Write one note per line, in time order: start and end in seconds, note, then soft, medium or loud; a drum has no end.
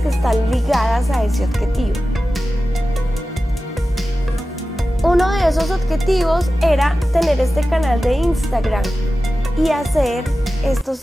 0.00 0.51 A#1 loud
0.00 1.53 G#3 medium
0.00 1.53 A#3 medium
0.00 1.53 D4 medium
0.12 0.72 G#5 loud
0.12 closed hi-hat medium
0.33 closed hi-hat medium
0.53 1.50 A#1 loud
0.53 1.50 A#4 medium
0.53 kick medium
0.53 open hi-hat medium
0.73 1.55 G#5 loud
0.73 snare loud
0.73 closed hi-hat medium
1.13 1.54 D4 medium
1.13 closed hi-hat medium
1.34 closed hi-hat medium
1.54 1.74 D#1 loud
1.54 3.15 D#3 medium
1.54 3.15 D#4 medium
1.54 3.15 F#4 medium
1.54 2.11 A#4 loud
1.54 3.15 A#4 medium
1.54 2.14 F5 loud
1.54 3.15 F5 medium
1.54 kick loud
1.54 closed hi-hat medium
1.75 2.14 D#1 loud
1.75 kick loud
1.75 closed hi-hat medium
1.95 3.17 D#4 medium
1.95 closed hi-hat medium
2.15 2.98 D#1 loud
2.15 2.34 B4 medium
2.15 2.74 F5 loud
2.15 kick loud
2.15 cross-stick loud
2.35 2.95 F#4 medium
2.35 2.93 A#4 loud
2.35 snare loud
2.35 closed hi-hat medium
2.75 3.16 F5 loud
2.75 closed hi-hat medium
2.96 3.16 D1 loud
2.96 3.16 F#4 medium
2.96 3.16 B4 medium
2.96 closed hi-hat medium
3.17 4.77 G#3 medium
3.17 4.77 B3 medium
3.17 4.77 F4 medium
3.17 closed hi-hat medium
3.36 3.56 F1 loud
3.36 3.96 F5 loud
3.36 kick medium
3.36 closed hi-hat medium
3.57 closed hi-hat medium
3.77 4.36 F1 loud
3.77 4.74 A#4 medium
3.77 kick loud
3.77 open hi-hat medium
3.97 4.78 F5 loud
3.97 snare loud
3.97 closed hi-hat medium
4.28 cross-stick loud
4.38 4.79 B3 medium
4.38 closed hi-hat medium
4.58 closed hi-hat medium
4.79 4.98 D#1 loud
4.79 6.39 D#3 medium
4.79 6.39 D#4 medium
4.79 6.39 F#4 medium
4.79 5.36 A#4 medium
4.79 6.39 A#4 medium
4.79 6.39 F5 medium
4.79 5.39 F5 loud
4.79 kick loud
4.79 closed hi-hat medium
4.99 5.21 D#1 loud
4.99 kick loud
4.99 closed hi-hat medium
5.19 5.31 A#1 loud
5.19 6.41 D#4 medium
5.19 closed hi-hat medium
5.29 5.39 D#1 loud
5.40 6.37 D#1 loud
5.40 5.59 B4 medium
5.40 6.00 F5 loud
5.40 kick loud
5.40 cross-stick loud
5.60 6.20 F#4 medium
5.60 6.17 A#4 loud
5.60 snare loud
5.60 closed hi-hat medium
6.00 6.41 F5 loud
6.00 closed hi-hat medium
6.21 6.41 F#4 medium
6.21 6.40 B4 medium
6.21 closed hi-hat medium
6.41 6.99 A#1 loud
6.41 8.02 G#3 medium
6.41 8.02 A#3 medium
6.41 8.02 D4 medium
6.41 closed hi-hat medium
6.61 7.21 G#5 loud
6.61 closed hi-hat medium
6.81 closed hi-hat medium
7.02 7.99 A#1 loud
7.02 7.99 A#4 medium
7.02 kick loud
7.02 open hi-hat medium
7.22 8.03 G#5 loud
7.22 snare loud
7.22 closed hi-hat medium
7.62 8.03 D4 medium
7.62 closed hi-hat medium
7.83 closed hi-hat medium
8.03 8.23 D#1 loud
8.03 9.64 D#3 medium
8.03 9.64 D#4 medium
8.03 9.64 F#4 medium
8.03 8.60 A#4 loud
8.03 9.64 A#4 medium
8.03 8.63 F5 loud
8.03 9.64 F5 medium
8.03 kick loud
8.03 closed hi-hat medium
8.23 8.62 D#1 loud
8.23 kick medium
8.23 closed hi-hat medium
8.43 9.65 D#4 medium
8.43 closed hi-hat medium
8.64 9.46 D#1 loud
8.64 8.83 B4 medium
8.64 9.23 F5 medium
8.64 kick loud
8.64 cross-stick loud
8.84 9.43 F#4 medium
8.84 9.42 A#4 loud
8.84 snare loud
8.84 closed hi-hat medium
9.24 9.65 F5 loud
9.24 closed hi-hat medium
9.45 9.64 D1 loud
9.45 9.65 F#4 medium
9.45 9.65 B4 medium
9.45 closed hi-hat medium
9.65 10.81 G#3 medium
9.65 10.81 B3 medium
9.65 10.81 F4 medium
9.65 closed hi-hat medium
9.85 10.05 F1 loud
9.85 10.45 F5 loud
9.85 kick medium
9.85 closed hi-hat medium
10.06 closed hi-hat medium
10.26 10.81 F1 loud
10.26 10.81 A#4 medium
10.26 kick loud
10.26 open hi-hat medium
10.46 10.81 F5 loud
10.46 snare loud
10.46 closed hi-hat medium
10.77 cross-stick loud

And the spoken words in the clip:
que están ligadas a ese objetivo. Uno de esos objetivos era tener este canal de Instagram y hacer estos